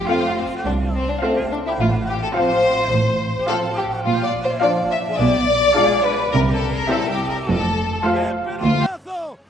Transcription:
0.08 0.24 A3 soft
0.08 0.51 A3 soft
0.08 0.25 C4 soft
0.08 0.51 F4 medium
0.08 0.37 F4 medium
0.08 0.51 F5 soft
0.38 0.46 C4 medium
0.65 1.10 C2 medium
0.65 1.11 C2 medium
0.65 0.74 D4 medium
0.94 1.08 C4 medium
1.10 1.23 D4 medium
1.22 1.64 A3 soft
1.22 1.38 A3 soft
1.22 1.38 C4 soft
1.22 1.31 C4 medium
1.22 1.64 F4 soft
1.22 1.65 F5 soft
1.52 1.57 D4 medium
1.67 1.72 E4 medium
1.79 2.23 A1 medium
1.79 2.24 A2 medium
1.79 1.89 F4 medium
2.08 2.22 G4 medium
2.22 2.28 A4 medium
2.34 2.51 F3 soft
2.34 2.77 C4 medium
2.34 2.52 C4 soft
2.34 2.77 F4 medium
2.34 3.47 C5 medium
2.34 2.78 F5 soft
2.91 3.37 A1 medium
2.91 3.37 A2 medium
3.48 3.64 F3 soft
3.48 3.64 C4 soft
3.48 3.91 C4 medium
3.48 3.91 F4 medium
3.48 3.56 A4 medium
3.48 3.91 F5 medium
3.78 3.86 G4 medium
4.05 4.51 A#1 medium
4.05 4.51 A#2 medium
4.05 4.24 F4 medium
4.24 4.32 D5 medium
4.44 4.51 C5 medium
4.62 4.79 F3 soft
4.62 5.05 D4 medium
4.62 4.79 D4 soft
4.62 5.05 F4 medium
4.62 4.71 D5 medium
4.62 5.05 F5 soft
4.91 4.99 E5 medium
5.13 5.20 E5 medium
5.19 5.64 B1 medium
5.19 5.64 B2 medium
5.19 6.04 D5 medium
5.75 5.92 G#3 soft
5.75 6.18 D4 medium
5.75 5.92 F4 soft
5.75 6.18 G#4 medium
5.75 6.18 F5 medium
6.04 6.33 B4 medium
6.32 6.78 C2 medium
6.32 6.78 C3 medium
6.32 6.40 A#4 medium
6.52 6.71 A4 medium
6.72 6.90 A#4 medium
6.89 7.06 G3 soft
6.89 7.32 C4 medium
6.89 7.06 E4 soft
6.89 7.33 G4 soft
6.89 7.10 A4 medium
6.89 7.33 E5 medium
7.11 7.29 G4 medium
7.29 7.37 A#4 medium
7.48 7.94 F1 medium
7.48 7.94 F2 medium
7.48 8.04 A4 medium
8.05 8.22 F3 soft
8.05 8.48 A3 medium
8.05 8.48 F4 medium
8.05 8.22 F4 soft
8.05 8.49 F5 medium
8.63 8.86 D2 medium
8.63 8.86 F4 medium

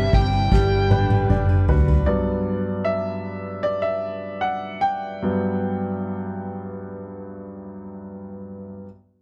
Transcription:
0.00 0.50 C3 medium
0.00 0.48 G3 medium
0.00 0.52 G3 medium
0.00 0.60 C4 medium
0.00 2.03 D4 medium
0.00 0.13 E4 medium
0.00 0.48 E4 medium
0.00 0.13 G4 medium
0.00 0.32 B4 medium
0.00 0.16 E5 loud
0.13 0.49 G1 loud
0.13 0.60 E4 medium
0.13 0.51 G4 medium
0.13 1.65 G5 loud
0.13 kick medium
0.33 0.52 B4 medium
0.51 1.25 G1 loud
0.51 2.05 D3 medium
0.51 2.05 G3 medium
0.51 2.65 G3 medium
0.51 2.03 G3 medium
0.51 1.10 B4 medium
0.51 kick medium
0.51 snare soft
0.90 1.29 D4 medium
0.90 1.67 B4 medium
0.90 high tom medium
1.10 1.49 B4 medium
1.10 high tom medium
1.29 1.65 F#1 medium
1.29 2.65 D4 medium
1.29 2.05 D5 medium
1.29 mid tom medium
1.49 1.88 B4 medium
1.68 2.04 D2 medium
1.68 2.65 F#4 medium
1.68 2.06 B4 medium
1.68 floor tom loud
1.88 2.65 B4 medium
1.88 floor tom medium
2.06 2.58 G2 soft
2.06 2.59 F#3 soft
2.06 2.59 B3 soft
2.06 2.87 D5 medium
2.85 3.65 E5 medium
3.63 3.83 D5 medium
3.82 4.43 E5 medium
4.41 4.82 F#5 medium
4.81 7.82 G5 medium
5.22 5.78 G2 soft
5.22 5.78 F#3 soft
5.22 5.78 B3 soft

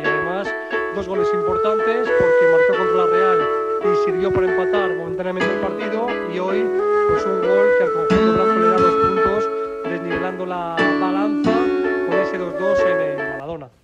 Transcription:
0.04 0.45 E4 medium
0.04 0.45 F#4 medium
0.04 0.44 A4 medium
0.04 0.45 C#5 medium
0.45 0.71 E4 soft
0.45 0.71 F#4 soft
0.45 0.71 A4 medium
0.71 1.12 E4 medium
0.71 1.12 F#4 medium
0.71 1.13 A4 medium
0.71 1.12 C#5 medium
1.13 1.79 E4 soft
1.13 1.80 F#4 soft
1.13 1.43 G#4 medium
1.41 2.07 A4 medium
1.79 2.05 E4 soft
1.79 2.05 F#4 soft
1.79 2.05 A4 soft
2.05 2.73 E4 medium
2.05 2.72 F#4 medium
2.05 2.73 A4 medium
2.05 2.76 B4 loud
2.05 2.72 C#5 medium
2.73 3.14 E4 medium
2.73 3.13 F#4 medium
2.73 3.12 A4 medium
2.73 3.82 A4 loud
2.73 3.13 D5 medium
3.13 3.39 E4 soft
3.13 3.39 F#4 soft
3.13 3.40 A4 medium
3.39 3.80 E4 medium
3.39 3.81 F#4 medium
3.39 3.81 A4 medium
3.39 3.80 D5 medium
3.81 4.48 E4 soft
3.81 4.48 F#4 soft
3.81 4.11 G#4 medium
4.10 5.16 F#4 medium
4.47 4.73 E4 soft
4.47 4.72 F#4 soft
4.47 4.74 A4 medium
4.73 5.40 E4 medium
4.73 5.40 F#4 medium
4.73 5.41 A4 medium
4.73 5.39 D5 medium
5.40 8.06 G#3 medium
5.40 5.81 D4 medium
5.40 5.80 E4 medium
5.40 5.81 G#4 medium
5.40 5.79 B4 loud
5.80 6.08 D4 soft
5.80 6.08 E4 soft
5.80 6.08 B4 medium
6.08 6.49 D4 medium
6.08 6.48 E4 medium
6.08 6.49 G#4 medium
6.08 6.47 B4 medium
6.48 7.16 D4 soft
6.48 7.16 E4 soft
6.48 6.81 F#4 medium
6.48 7.14 B4 soft
6.79 7.21 G#4 medium
7.15 7.41 D4 soft
7.15 7.42 E4 soft
7.15 7.47 A4 medium
7.15 7.42 B4 soft
7.42 8.10 D4 medium
7.42 8.10 E4 medium
7.42 8.10 B4 medium
7.42 7.88 B4 loud
7.87 10.13 A4 loud
8.10 8.59 A3 medium
8.10 8.50 C#4 medium
8.10 8.50 E4 medium
8.10 8.48 A4 medium
8.50 8.76 C#4 soft
8.50 8.76 E4 soft
8.50 8.76 A4 soft
8.59 8.79 G#3 medium
8.77 9.17 C#4 medium
8.77 10.48 C#4 medium
8.77 9.16 E4 medium
8.77 9.15 A4 medium
9.16 9.85 C#4 soft
9.16 9.84 E4 soft
9.16 9.84 A4 medium
9.84 10.10 C#4 medium
9.84 10.10 E4 soft
9.84 10.10 A4 medium
10.10 10.78 C#4 medium
10.10 10.78 E4 medium
10.10 10.77 G#4 medium
10.10 10.78 A4 medium
10.77 11.44 D4 medium
10.77 11.45 E4 medium
10.77 11.45 F#4 medium
10.77 11.45 A4 medium
10.77 11.45 D5 medium
11.44 13.40 C#4 medium
11.44 11.84 E4 medium
11.44 11.85 F#4 medium
11.44 12.09 F#4 medium
11.44 11.83 A4 medium
11.84 12.11 E4 soft
11.84 12.10 F#4 soft
11.84 12.10 A4 soft
12.11 12.78 E4 medium
12.11 12.78 F#4 medium
12.11 12.78 A4 medium
12.11 12.21 D5 medium
12.52 13.15 C#5 medium
12.78 13.18 E4 medium
12.78 13.19 F#4 medium
12.78 13.17 A4 medium
13.18 13.40 E4 soft
13.18 13.40 F#4 soft
13.18 13.40 A4 soft

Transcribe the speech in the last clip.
Y además, dos goles importantes porque marcó contra la Real y sirvió para empatar momentáneamente el partido. Y hoy, pues un gol que al conjunto blanco le da dos puntos, desnivelando la balanza con ese 2-2 en el Maradona.